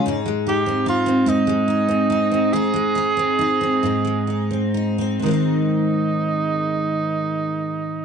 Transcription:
<<
  \new Staff \with { instrumentName = "Tenor saxophone" } { \time 6/8 \key aes \major \tempo 4. = 45 r8 g'8 f'8 ees'4. | aes'2~ aes'8 r8 | ees'2. | }
  \new Staff \with { instrumentName = "Steel-string acoustic guitar" } { \time 6/8 \key aes \major <aes, ees'>16 aes16 ees'16 c'16 ees'16 c'16 <aes, ees'>16 aes16 ees'16 c'16 ees'16 c'16 | <aes, ees'>16 aes16 ees'16 c'16 ees'16 c'16 <aes, ees'>16 aes16 ees'16 c'16 ees'16 c'16 | <aes, ees aes c' ees'>2. | }
>>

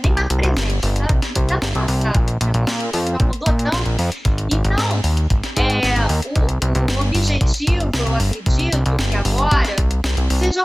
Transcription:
<<
  \new Staff \with { instrumentName = "Analog synth bass" } { \clef bass \time 4/4 \key c \minor \tempo 4 = 114 c,8 c,16 c,16 g,,8 g,,8 c,16 r16 c,8 g,,16 c,16 c,8 | bes,,8 bes,,16 bes,,16 bes,8 f,8 bes,,16 r16 bes,8 bes,,16 bes,,16 f,16 r16 | aes,,8 aes,,16 aes,,16 aes,8 ees,8 aes,,16 r16 aes,8 aes,,16 aes,,16 ees,16 r16 | c,8 c,16 c,16 g,,8 g,,8 c,16 r16 g,,8 c,16 c,16 g,,16 r16 |
c,8 c,16 c,16 g,,8 g,,8 c,16 r16 c,8 c,16 c,16 c,8 | }
  \new DrumStaff \with { instrumentName = "Drums" } \drummode { \time 4/4 <hh bd>16 hh16 hh16 hh16 <hh sn>16 hh16 hho16 hh16 <hh bd>16 <hh sn>16 <hh bd>16 hh16 <hh sn>16 hh16 hho16 hh16 | <hh bd>16 hh16 hh16 hh16 <hh sn>16 hh16 hho16 hh16 <hh bd>16 hh16 <hh bd>16 hh16 <hh sn>16 hh16 hho16 hh16 | <hh bd>16 hh16 hh16 hh16 <hh sn>16 hh16 hho16 hh16 <hh bd>16 <hh sn>16 <hh bd>16 hh16 <hh sn>16 hh16 hho16 hh16 | <hh bd>16 hh16 hh16 hh16 <hh sn>16 hh16 hho16 hh16 <hh bd>16 hh16 <hh bd>16 hh16 <hh sn>16 hh16 hho16 hh16 |
<hh bd>16 hh16 hh16 hh16 <hh sn>16 hh16 hho16 hh16 <hh bd>16 <hh sn>16 <hh bd>16 hh16 <hh sn>16 hh16 hho16 hh16 | }
>>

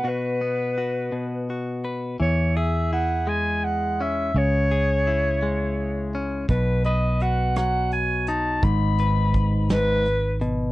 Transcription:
<<
  \new Staff \with { instrumentName = "Clarinet" } { \time 6/8 \key e \major \tempo 4. = 56 b'2 r4 | cis''8 e''8 fis''8 gis''8 fis''8 e''8 | cis''2~ cis''8 r8 | b'8 dis''8 fis''8 fis''8 gis''8 a''8 |
b''4. b'4 r8 | }
  \new Staff \with { instrumentName = "Clean electric guitar" } { \time 6/8 \key e \major << { <b fis'>8 b8 fis'4 fis'8 b'8 | r8 gis'8 e'4. cis'8 | r8 gis'8 e'4. cis'8 | r8 b'8 fis'4. dis'8 |
r8 b'2~ b'8 | } \\ { b,4. b,4. | e4. gis4. | cis4. gis4. | b,4. fis4. |
gis,4. gis,8 r8 b,8 | } >> }
  \new Staff \with { instrumentName = "Fretless electric bass" } { \clef bass \time 6/8 \key e \major r2. | e,2. | cis,2. | b,,2. |
gis,,2. | }
  \new DrumStaff \with { instrumentName = "Drums" } \drummode { \time 6/8 r4. r4. | r4. r4. | r4. r4. | <hh bd>8 hh8 hh8 <hh ss>8 hh8 hh8 |
<hh bd>8 hh8 <hh bd>8 <hh sn>8 hh8 hh8 | }
>>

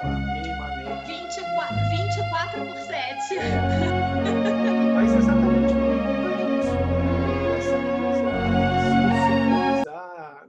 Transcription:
<<
  \new Staff \with { instrumentName = "Violin section" } { \time 4/4 \key fis \major \tempo 4 = 73 fis''4 eis''2~ eis''8 gis''8 | fis''4 dis''4 cis''4 dis''4 | cis''2 fis''4 ais''8 gis''8 | }
  \new Staff \with { instrumentName = "Violin section" } { \time 4/4 \key fis \major << { r4 cis''4 r4 cis''4 | cis''1~ | cis''2 cis''2 | } \\ { r4 gis'8. r4 r16 gis'8. r16 | ais16 cis'16 fis'16 cis'16 ais16 cis'16 fis'16 cis'16 ais16 cis'16 fis'16 cis'16 ais16 cis'16 fis'16 cis'16 | b16 cis'16 eis'16 gis'16 eis'16 cis'16 b16 cis'16 ais16 cis'16 fis'16 cis'16 ais16 cis'16 fis'16 cis'16 | } >> }
  \new Staff \with { instrumentName = "Viola section" } { \time 4/4 \key fis \major << { r4 cis'4 r4 cis'4 | cis'1~ | cis'2 cis'2 | } \\ { r4 gis4 r4 gis4 | ais1 | b2 ais2 | } >> }
  \new Staff \with { instrumentName = "Cello section" } { \clef bass \time 4/4 \key fis \major cis4 r4 gis,4 r4 | fis,4 r4 cis,4 r4 | eis,4 r4 fis,4 r4 | }
  \new Staff \with { instrumentName = "Double bass section" } { \clef bass \time 4/4 \key fis \major cis,4 r4 gis,,4 r4 | fis,,4 r4 cis,4 r4 | eis,,4 r4 fis,,4 r4 | }
>>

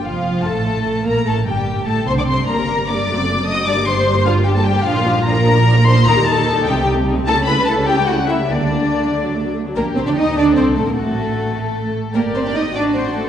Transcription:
<<
  \new Staff \with { instrumentName = "Violin section" } { \time 6/8 \key g \dorian \tempo 4. = 100 f''4 a''4. bes''8 | a''8 g''4 a''8 c'''16 d'''16 c'''8 | bes''4 d'''4. ees'''8 | d'''8 c'''4 f''8 g''16 a''16 g''8 |
\key g \minor f''4 bes''4. c'''8 | bes''8 a''4 g''8 r4 | a''8 b''8 a''8 g''8 fis''8 e''8 | d''2~ d''8 r8 |
g'4. a'4. | fis'4. a'4. | g'4. fis'4. | }
  \new Staff \with { instrumentName = "Violin section" } { \time 6/8 \key g \dorian f'4 a'4. bes'8 | a'8 g'4 a'8 c''16 d''16 c''8 | bes'4 d''4. ees''8 | d''8 c''4 f'8 g'16 a'16 g'8 |
\key g \minor f'4 bes'4. c''8 | bes'8 a'4 g'8 r4 | a'8 b'8 a'8 g'8 fis'8 e'8 | d'2~ d'8 r8 |
bes'8 c''16 d''16 ees''8 d''8 c''8 a'16 bes'16 | a'2~ a'8 r8 | bes'8 c''16 d''16 ees''8 d''8 c''8 a'16 r16 | }
  \new Staff \with { instrumentName = "Viola section" } { \time 6/8 \key g \dorian f4 a4. bes8 | a8 g4 a8 c'16 d'16 c'8 | <bes d'>16 <g bes>16 <bes d'>16 <g bes>16 <bes d'>16 <g bes>16 <a d'>16 <c' fis'>16 <a d'>16 <c' fis'>16 <a d'>16 <c' fis'>16 | <g d'>16 <bes g'>16 <g d'>16 <bes g'>16 <g d'>16 <bes g'>16 <g d'>16 <bes g'>16 <g d'>16 <bes g'>16 <g d'>16 <bes g'>16 |
\key g \minor <f d'>16 <bes f'>16 <f d'>16 <bes f'>16 <f d'>16 <bes f'>16 <f d'>16 <bes f'>16 <f d'>16 <bes f'>16 <f d'>16 <bes f'>16 | <bes ees'>16 <g g'>16 <bes ees'>16 <g g'>16 <bes ees'>16 <g g'>16 <g ees'>16 <a c'>16 <g ees'>16 <a c'>16 <g ees'>16 <a c'>16 | <a e'>16 <g cis'>16 <a e'>16 <g cis'>16 <a e'>16 <g cis'>16 <a e'>16 <g cis'>16 <a e'>16 <g cis'>16 <a e'>16 <g cis'>16 | bes16 <g d'>16 bes16 <g d'>16 bes16 <g d'>16 a16 <fis d'>16 a16 <fis d'>16 a16 <fis d'>16 |
bes8 c'16 d'16 ees'8 d'8 c'8 a16 bes16 | a2~ a8 r8 | <bes' d''>4. <fis' d''>4. | }
  \new Staff \with { instrumentName = "Cello section" } { \clef bass \time 6/8 \key g \dorian f,4 a,4. bes,8 | a,8 g,4 a,8 c16 d16 c8 | g,4. fis,4. | g,2. |
\key g \minor bes,2. | ees4. c4. | cis2. | d2~ d8 r8 |
bes8 c'16 d'16 ees'8 d'8 c'8 a16 bes16 | a2~ a8 r8 | bes8 c'16 d'16 ees'8 d'8 c'8 a16 c'16 | }
  \new Staff \with { instrumentName = "Double bass section" } { \clef bass \time 6/8 \key g \dorian f,,4 a,,4. bes,,8 | a,,8 g,,4 a,,8 c,16 r16 c,8 | g,,4. fis,,4. | g,,2. |
\key g \minor bes,,2. | ees,4. c,4. | cis,2. | d,2~ d,8 r8 |
bes,,8 c,16 d,16 ees,8 d,8 c,8 a,,16 bes,,16 | a,,2~ a,,8 r8 | g,,4. a,,4. | }
>>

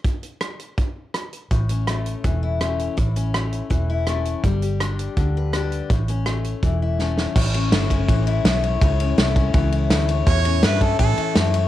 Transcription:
<<
  \new Staff \with { instrumentName = "Harmonica" } { \time 4/4 \key a \mixolydian \tempo 4 = 164 r1 | r1 | r1 | r1 |
r1 | r1 | r1 | cis''4 b'8 a'8 a'4 r4 | }
  \new Staff \with { instrumentName = "Steel-string acoustic guitar" } { \time 4/4 \key a \mixolydian << { r1 | r8 cis'2 e'8 cis'4 | r8 cis'2 e'8 cis'4 | r8 g'2 b'8 g'4 |
r8 cis'2 e'8 cis'4 | cis''8 cis'8 e'8 cis'4 e'4 cis''8 | cis''8 cis'8 e'8 cis'4 e'4 cis''8 | cis''8 cis'8 e'8 cis'4 e'4 cis''8 | } \\ { r1 | a,4 a4 e4 a4 | a,4 a4 e4 a4 | g4 d'4 d4 d'4 |
a,4 a4 e4 a4 | a,4 a4 e4 a4 | a,4 a4 e4 a4 | a,4 a4 e4 a4 | } >> }
  \new Staff \with { instrumentName = "Fingered electric bass" } { \clef bass \time 4/4 \key a \mixolydian r1 | a,,2 e,,2 | a,,2 e,,2 | g,,2 d,2 |
a,,2 e,,2 | a,,4 g,,4 a,,4 b,,4 | cis,4 c,4 cis,4 d,4 | e,4 g,4 a,8 r8 fis,4 | }
  \new DrumStaff \with { instrumentName = "Drums" } \drummode { \time 4/4 <hh bd>8 hh8 <hh ss>8 hh8 <hh bd>4 <hh ss>8 hh8 | <hh bd>8 hh8 <hh ss>8 hh8 <hh bd>4 <hh ss>8 hh8 | <hh bd>8 hh8 <hh ss>8 hh8 <hh bd>4 <hh ss>8 hh8 | <hh bd>8 hh8 <hh ss>8 hh8 <hh bd>4 <hh ss>8 hh8 |
<hh bd>8 hh8 <hh ss>8 hh8 <hh bd>4 sn8 sn8 | <cymc bd>8 cymr8 <cymr sn>8 <bd cymr>8 <bd cymr>8 cymr8 <cymr sn>8 cymr8 | <bd cymr>8 cymr8 <cymr sn>8 <bd cymr>8 <bd cymr>8 cymr8 <cymr sn>8 cymr8 | <bd cymr>8 cymr8 <cymr sn>8 <bd cymr>8 <bd cymr>8 cymr8 <cymr sn>8 cymr8 | }
>>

